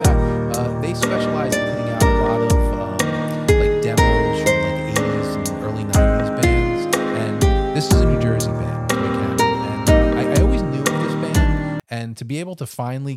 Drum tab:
HH |x-x-x-x-x-x-x-x-|x-x-x-x-x-x-x-x-|x-x-x-x-x-x-x-x-|
SD |----r----r--r---|----r----r--r---|----r----r--r---|
BD |o-------o-o---o-|o-------o-o---o-|o-------o-o---o-|